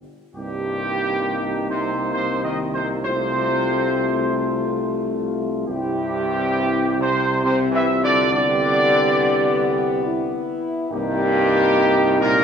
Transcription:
0.35 C2 G2 A#3 D#4 G4
1.69 C3 C5
2.14 C3 C5
2.44 D#3 D#5
2.74 C3 C5
3.04 C3 A3 F4 C5
5.67 C2 G2 C4 E4 G4
6.99 C3 C5
7.43 C3 C4 E4 C5
7.71 E3 E5
7.89 F4
8.02 D3 D5
8.31 D3 B3 G4 D5
10.05 E4
10.91 C2 G2 A#3 D#4 G4
12.21 A#2 A#4

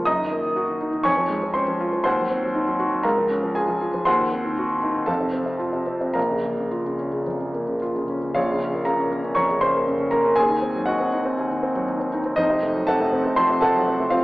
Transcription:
0.05 F#2 D#5 A#5 D#6
0.19 D#3
0.32 A#3
0.44 D#3
0.56 F#4
0.68 D#3
0.81 D#4
0.93 D#3
1.03 F2 C#5 G#5 C#6
1.17 F3
1.30 G#3
1.43 F3
1.54 C#4 C5 C6
1.68 F3
1.80 F4
1.93 F3
2.04 D#2 C5 F#5 C6
2.18 F#3
2.30 C4
2.43 F#3
2.55 D#4
2.67 F#3
2.79 F#4
2.92 F#3
3.03 C#2 A#4 F5 A#5
3.18 F3
3.30 C#4
3.43 F3
3.55 F4 G#4 G#5
3.69 F3
3.81 F4
3.94 F3
4.05 D#2 C5 F#5 C6
4.19 D#3
4.32 C4
4.45 D#3
4.58 F#4
4.71 D#3
4.83 D#4
4.96 D#3
5.06 F2 A4 F5 A5
5.20 C3
5.33 C4
5.46 C3
5.59 F4
5.73 C3
5.87 C4
6.01 C3
6.14 A#1 A#4 F5 A#5
6.29 C#3
6.44 A#3
6.58 C#3
6.71 F4
6.85 C#3
6.99 C#4
7.13 C#3
7.27 F2
7.40 C#3
7.54 A#3
7.68 C#3
7.82 F4
7.96 C#3
8.09 C#4
8.23 C#3
8.35 A#1 F4 C#5 F5
8.49 C#3
8.61 C#4
8.74 A#3
8.85 C#3 A#4 F5 A#5
8.99 C#4
9.12 A#3
9.24 C#4
9.35 F2 C#5 A#5 C#6
9.50 C#3
9.61 C#4 C5 C6
9.75 A#3
9.87 C#3
10.00 C#4
10.11 A#3 A#4 A#5
10.25 C#4
10.36 D#2 G#4 G#5
10.49 D#3
10.62 C4
10.75 F#3
10.86 D#3 F#4 D#5 F#5
11.00 C4
11.13 D#4
11.25 C4
11.38 D#2
11.50 D#3
11.63 C4
11.75 F#3
11.88 D#3
12.00 C4
12.13 D#4
12.25 C4
12.36 F2 D#4 C5 D#5
12.50 C3
12.63 A3
12.75 F#3
12.87 C3 A4 F#5 A5
13.00 A3
13.13 C4
13.25 A3
13.36 F3 C5 A5 C6
13.50 C3
13.61 A3 A4 F#5 A5
13.75 F#3
13.88 C3
14.00 A3
14.10 C4 F4 F5

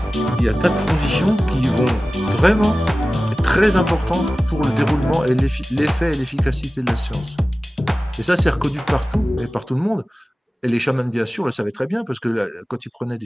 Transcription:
Already playing: D5 D6
0.03 G1
0.13 B2 A3 B3 D4 F#4, open hi-hat, tambourine
0.27 B2, closed hi-hat, tambourine, low conga
0.39 kick, closed hi-hat, tambourine
0.52 A3 B3 D4 F#4, tambourine, high conga, low conga
0.63 G1 A3 B3 D4 F#4, open hi-hat, tambourine
0.78 clap, tambourine
0.88 kick, clap, closed hi-hat, tambourine
1.02 G1 A3 B3 D4 F#4, closed hi-hat, tambourine
1.13 D2, open hi-hat, tambourine, high conga, low conga
1.27 closed hi-hat, tambourine
1.38 E2 G3 B3 D4 F#4 D5 D6, kick, closed hi-hat, tambourine
1.52 D2, closed hi-hat
1.63 E2, open hi-hat, tambourine
1.77 G2 G3 B3 D4 F#4, closed hi-hat, tambourine, high conga, low conga
1.88 G2, kick, clap, closed hi-hat
2.03 E1
2.13 G2 G3 B3 D4 F#4, open hi-hat, tambourine
2.27 G2, closed hi-hat, tambourine
2.38 kick, closed hi-hat, tambourine
2.52 G3 B3 D4 F#4, high conga
2.63 E2, open hi-hat, tambourine
2.79 tambourine
2.88 G3 B3 D4 F#4, kick, clap, closed hi-hat
3.03 A2, closed hi-hat
3.13 open hi-hat, tambourine, high conga
3.28 closed hi-hat, tambourine
3.38 A1 G3 B3 C4 E4, kick, closed hi-hat, tambourine
3.52 G2, closed hi-hat
3.63 A1, open hi-hat, tambourine
3.77 C2 G3 B3 C4 E4, closed hi-hat, tambourine, high conga, low conga
3.88 C2, kick, clap, closed hi-hat
4.03 A2
4.13 C2 G3 B3 C4 E4, open hi-hat, tambourine
4.28 C2, closed hi-hat
4.38 kick, closed hi-hat
4.52 G3 B3 C4 E4, high conga
4.63 A2, open hi-hat, tambourine
4.77 clap, tambourine
4.88 G3 B3 C4 E4, kick, clap, closed hi-hat
5.02 A2, closed hi-hat
5.13 open hi-hat, tambourine, high conga
5.27 closed hi-hat, tambourine
5.39 kick, closed hi-hat
5.53 closed hi-hat
5.63 open hi-hat, tambourine
5.77 closed hi-hat, tambourine, high conga, low conga
5.88 kick, clap, closed hi-hat
6.13 open hi-hat, tambourine
6.28 closed hi-hat, tambourine
6.38 kick, closed hi-hat
6.53 high conga
6.63 open hi-hat, tambourine
6.77 tambourine
6.88 kick, clap, closed hi-hat, tambourine
7.03 closed hi-hat
7.13 open hi-hat, tambourine, high conga
7.27 closed hi-hat, tambourine
7.38 kick, closed hi-hat
7.53 closed hi-hat
7.64 open hi-hat, tambourine
7.78 closed hi-hat, tambourine, high conga, low conga
7.88 kick, clap, closed hi-hat
8.13 open hi-hat, tambourine
8.28 closed hi-hat, tambourine
8.39 kick, closed hi-hat
8.52 tambourine, high conga, low conga
8.64 open hi-hat, tambourine
8.78 clap, tambourine
8.89 kick, clap, closed hi-hat
9.03 closed hi-hat
9.13 E2 G3 B3 D4 F#4, kick, tambourine, high conga, low conga
9.29 tambourine

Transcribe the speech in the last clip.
il y a tas de conditions qui vont vraiment être très importantes pour le déroulement et l'effet et l'efficacité de la science. Et ça, c'est reconnu de partout et par tout le monde. Et les chamans, bien sûr, le savaient très bien parce que quand ils prenaient des